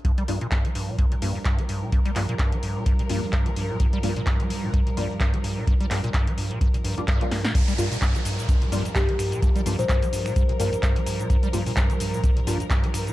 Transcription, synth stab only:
X:1
M:4/4
L:1/16
Q:"Swing 16ths" 1/4=128
K:Gm
V:1 name="Synth stab"
z2 [G,B,DF] z6 z [G,B,DF] z4 z | z2 [G,B,DF] z6 z [G,B,DF] z4 z | z2 [G,B,DF] z6 z [G,B,DF] z4 z | z2 [G,B,DF] z8 [G,B,DF] z [G,B,DF]3 |
z2 [G,B,DF] z6 z [G,B,DF] z4 z | z2 [G,B,DF] z6 z [G,B,DF] z4 z | z2 [G,B,DF] z6 z [G,B,DF] z4 z |]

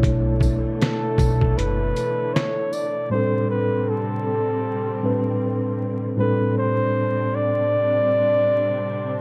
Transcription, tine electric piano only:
X:1
M:4/4
L:1/8
Q:"Swing 16ths" 1/4=78
K:Am
V:1 name="Tine electric piano"
[B,,A,DE^c]6- [B,,A,DEc] z | [A,,G,CDA]4- [A,,G,CDA] [A,,G,CDB]3 | [A,,G,CDA]8 |]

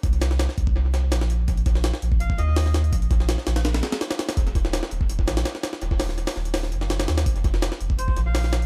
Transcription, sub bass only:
X:1
M:4/4
L:1/8
Q:1/4=166
K:Bbdor
V:1 name="Sub bass" clef=bass
C,,2 z C,,3 B,,,2 | B,,,2 z B,,,2 E,,3 | B,,,2 z B,,,2 z3 | E,,,2 z E,,,2 B,,, z2 |
E,,,2 z E,,,2 _G,,,2 E,, | F,,,2 z F,,,2 B,,,3 |]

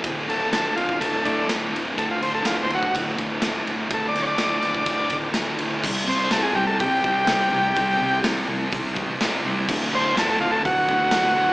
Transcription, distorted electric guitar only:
X:1
M:4/4
L:1/8
Q:1/4=125
K:Dmix
V:1 name="Distorted electric guitar" clef=bass
[D,,A,,D,] [A,,D,] [D,,A,,D,]3 [A,,D,] [D,,A,,D,] [A,,D,] | [D,,A,,D,] [A,,D,] [D,,A,,D,]3 [A,,D,] [D,,A,,D,] [A,,D,] | [D,,A,,D,] [A,,D,] [D,,A,,D,]3 [A,,D,] [D,,A,,D,] [A,,D,] | [C,G,C] [C,G,C] [C,G,C] [C,G,C] [C,G,C] [C,G,C] [C,G,C] [C,G,C] |
[C,G,C] [C,G,C] [C,G,C] [C,G,C] [C,G,C] [C,G,C] [C,G,C] [C,G,C] | [D,,A,,D,] [D,,A,,D,] [D,,A,,D,] [D,,A,,D,] [D,,A,,D,] [D,,A,,D,] [D,,A,,D,] [D,,A,,D,] |]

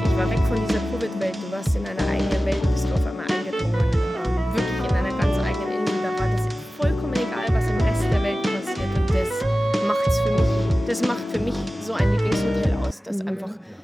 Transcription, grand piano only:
X:1
M:4/4
L:1/8
Q:"Swing 16ths" 1/4=93
K:Bm
V:1 name="Grand piano"
[A,CEF]6 [_B,D_EG]2 | [A,CDF]6 [A,=C^DF]2 | [G,A,D^EF]4- [G,A,DEF] [G,A,DF]3 | [G,B,CE]8 |
[F,A,CE]6 [G,_B,D_E]2 |]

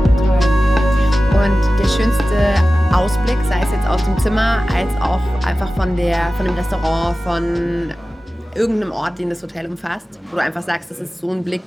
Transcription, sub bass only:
X:1
M:4/4
L:1/16
Q:"Swing 16ths" 1/4=84
K:G#m
V:1 name="Sub bass" clef=bass
G,,,6- G,,, G,,,3 G,,,4 D,,2 | G,,,6- G,,, G,,,3 G,,,2 B,,,2 C,, D,,, | G,,,6- G,,, G,,,3 G,,,4 D,,2 | G,,,6- G,,, G,,,3 G,,,4 G,,,2 |]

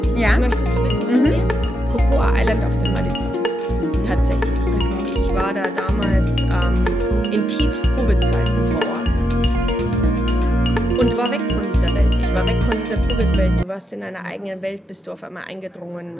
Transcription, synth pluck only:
X:1
M:4/4
L:1/16
Q:"Swing 16ths" 1/4=123
K:Bbm
V:1 name="Synth pluck"
z D B, B, z F B A, B, E z2 D B, B, z | F B A, B, E z2 D B, B, z F B A, B, E | z2 D B, B, z F B A, B, B F z4 | B, E z2 D B, B, z F B A, B, E z2 D |
B, B, z F B A, B, E z2 D B, B, z F B | A, B, E z2 D B, B, z F B A, B, E z2 | D B, B, z F B A, B, E z2 B, F, E z F |]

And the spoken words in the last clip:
Ja. Möchtest du wissen von mir? Cocoa Island auf den Malediven. Tatsächlich. Okay. Ich war da damals ähm, in tiefst Covid-Zeiten vor Ort und war weg von dieser Welt. Ich war weg von dieser Covid-Welt. Du warst in einer eigenen Welt, bist du auf einmal eingedrungen.